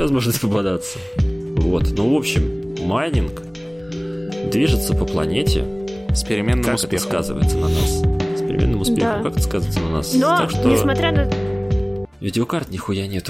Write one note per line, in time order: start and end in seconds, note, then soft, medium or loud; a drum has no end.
0.42 1.22 B4 medium
1.16 1.54 E3 medium
1.16 1.55 D4 medium
1.16 1.96 G4 medium
1.16 kick loud
1.16 closed hi-hat medium
1.21 1.57 G4 medium
1.21 1.56 F#5 medium
1.55 3.01 E3 medium
1.55 3.03 D4 medium
1.55 kick medium
1.60 3.05 A4 medium
1.60 3.04 F#5 medium
1.60 closed hi-hat medium
1.81 kick medium
1.97 2.77 G4 medium
1.97 closed hi-hat medium
2.36 kick loud
2.36 closed hi-hat medium
2.75 2.93 A4 medium
2.75 closed hi-hat medium
3.14 3.50 B4 medium
3.14 kick medium
3.14 closed hi-hat soft
3.53 4.27 B4 medium
3.53 closed hi-hat medium
3.88 4.26 E3 medium
3.88 4.27 D4 medium
3.88 closed hi-hat medium
3.93 4.28 F#4 medium
3.93 4.30 G4 medium
4.27 4.65 G3 medium
4.27 4.66 F#5 medium
4.31 5.08 G4 medium
4.31 4.67 A4 medium
4.31 4.68 B4 medium
4.31 closed hi-hat medium
4.67 6.13 G3 medium
4.67 6.14 F#5 medium
4.67 kick medium
4.71 6.15 A4 medium
4.71 6.17 D5 medium
4.71 closed hi-hat medium
4.92 kick medium
5.08 5.83 G4 medium
5.08 closed hi-hat medium
5.47 kick medium
5.47 closed hi-hat medium
5.87 6.04 A4 medium
5.87 closed hi-hat medium
6.09 kick medium
6.26 6.62 B4 medium
6.26 closed hi-hat medium
6.49 kick medium
6.65 7.38 B4 medium
6.65 closed hi-hat medium
7.00 7.38 G3 medium
7.00 7.39 F#4 medium
7.00 closed hi-hat medium
7.04 7.40 A4 medium
7.04 7.41 D5 medium
7.39 8.02 E1 loud
7.39 7.76 E3 medium
7.39 7.78 D4 medium
7.39 8.19 G4 medium
7.39 kick loud
7.43 7.81 G4 medium
7.43 7.79 F#5 medium
7.43 closed hi-hat medium
7.78 9.25 E3 medium
7.78 9.26 D4 medium
7.78 kick medium
7.83 9.28 G4 medium
7.83 9.27 F#5 medium
7.83 closed hi-hat medium
8.04 8.19 F#1 medium
8.04 kick medium
8.20 8.94 G4 medium
8.20 snare medium
8.20 closed hi-hat medium
8.59 kick medium
8.59 closed hi-hat medium
8.98 9.33 A4 medium
8.98 closed hi-hat medium
9.32 9.37 C5 medium
9.37 9.55 B4 medium
9.37 kick medium
9.37 closed hi-hat medium
9.61 9.75 G1 medium
9.76 10.50 B4 medium
9.76 snare medium
9.76 closed hi-hat medium
10.12 10.50 E3 medium
10.12 10.51 D4 medium
10.12 closed hi-hat medium
10.17 10.52 F#4 medium
10.17 10.53 A4 medium
10.51 12.05 G1 medium
10.51 10.89 G3 medium
10.51 11.31 G4 medium
10.51 10.90 F#5 medium
10.51 closed hi-hat medium
10.56 10.91 A4 medium
10.56 10.92 B4 medium
10.90 12.05 G3 medium
10.90 12.05 F#5 medium
10.95 12.05 A4 medium
10.95 12.05 B4 medium
10.95 closed hi-hat medium
11.16 kick medium
11.32 12.05 G4 medium
11.32 snare medium
11.32 closed hi-hat medium
11.71 kick medium
11.71 closed hi-hat medium